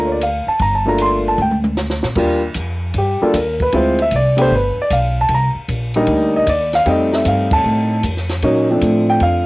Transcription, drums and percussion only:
0.21 hi-hat pedal, ride
0.59 kick, ride
0.98 hi-hat pedal, ride
1.38 mid tom
1.51 mid tom
1.64 mid tom
1.77 snare, hi-hat pedal
1.90 snare
2.03 snare
2.15 kick, crash
2.54 kick, hi-hat pedal, ride
2.94 kick, ride
3.34 kick, hi-hat pedal, ride
3.60 kick, ride
3.72 kick, ride
3.99 ride
4.11 kick, hi-hat pedal, ride
4.38 ride
4.51 kick
4.90 kick, hi-hat pedal, ride
5.28 kick, ride
5.68 kick, hi-hat pedal, ride
5.94 ride
6.07 kick, ride
6.47 kick, hi-hat pedal, ride
6.73 snare, ride
6.86 kick, ride
7.13 snare
7.25 kick, hi-hat pedal, ride
7.51 kick, ride
8.03 kick, hi-hat pedal, ride
8.17 snare
8.29 snare, ride
8.42 kick, ride
8.81 kick, hi-hat pedal, ride
9.20 kick, ride

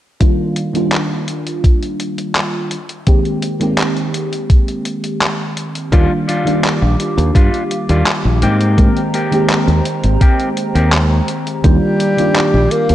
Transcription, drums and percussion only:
0.21 kick, closed hi-hat
0.56 closed hi-hat
0.75 closed hi-hat
0.92 clap, closed hi-hat
1.28 closed hi-hat
1.47 closed hi-hat
1.64 kick, closed hi-hat
1.82 closed hi-hat
2.00 closed hi-hat
2.18 closed hi-hat
2.35 clap, closed hi-hat
2.71 closed hi-hat
2.89 closed hi-hat
3.06 kick, closed hi-hat
3.25 closed hi-hat
3.42 closed hi-hat
3.61 closed hi-hat
3.78 clap, closed hi-hat
3.96 closed hi-hat
4.14 closed hi-hat
4.33 closed hi-hat
4.50 kick, closed hi-hat
4.68 closed hi-hat
4.85 closed hi-hat
5.04 closed hi-hat
5.22 clap, closed hi-hat
5.57 closed hi-hat
5.75 closed hi-hat
5.92 kick, closed hi-hat
6.29 closed hi-hat
6.47 closed hi-hat
6.65 clap, closed hi-hat
7.00 closed hi-hat
7.18 closed hi-hat
7.35 kick, closed hi-hat
7.54 closed hi-hat
7.71 closed hi-hat
7.89 closed hi-hat
8.07 clap, closed hi-hat
8.42 closed hi-hat
8.61 closed hi-hat
8.78 kick, closed hi-hat
8.97 closed hi-hat
9.14 closed hi-hat
9.32 closed hi-hat
9.50 clap, closed hi-hat
9.68 closed hi-hat
9.85 closed hi-hat
10.04 closed hi-hat
10.21 kick, closed hi-hat
10.40 closed hi-hat
10.57 closed hi-hat
10.75 closed hi-hat
10.92 clap, closed hi-hat
11.28 closed hi-hat
11.47 closed hi-hat
11.64 kick, closed hi-hat
12.00 closed hi-hat
12.18 closed hi-hat
12.36 clap, closed hi-hat
12.71 closed hi-hat
12.89 closed hi-hat

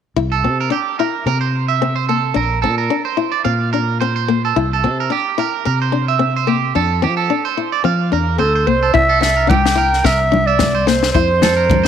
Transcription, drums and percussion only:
8.95 kick, muted conga
9.22 snare, muted conga
9.50 kick, high conga
9.66 snare
9.93 snare
10.05 kick, snare, muted conga
10.34 high conga
10.59 kick, snare, high conga
10.87 snare
11.03 snare
11.15 kick, muted conga
11.42 snare, muted conga, high conga
11.70 kick, high conga, low conga

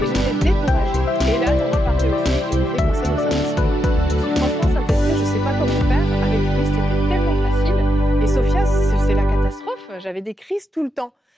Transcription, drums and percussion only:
0.15 snare, closed hi-hat
0.41 kick, closed hi-hat
0.68 kick, closed hi-hat
0.94 closed hi-hat
1.20 snare, closed hi-hat
1.47 closed hi-hat
1.73 kick, closed hi-hat
1.99 closed hi-hat
2.26 snare, closed hi-hat
2.52 closed hi-hat
2.78 kick, closed hi-hat
3.05 closed hi-hat
3.31 snare, closed hi-hat
3.57 kick, closed hi-hat
3.84 kick, closed hi-hat
4.10 closed hi-hat
4.36 snare, closed hi-hat
4.62 kick, closed hi-hat
4.89 kick, crash
5.68 snare
5.81 kick

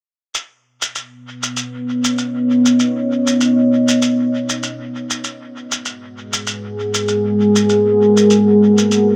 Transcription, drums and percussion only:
0.34 shaker
0.82 shaker
0.95 shaker
1.43 shaker
1.57 shaker
2.04 shaker
2.18 shaker
2.66 shaker
2.79 shaker
3.27 shaker
3.41 shaker
3.88 shaker
4.02 shaker
4.49 shaker
4.63 shaker
5.10 shaker
5.24 shaker
5.72 shaker
5.85 shaker
6.33 shaker
6.47 shaker
6.94 shaker
7.08 shaker
7.56 shaker
7.69 shaker
8.17 shaker
8.30 shaker
8.78 shaker
8.91 shaker

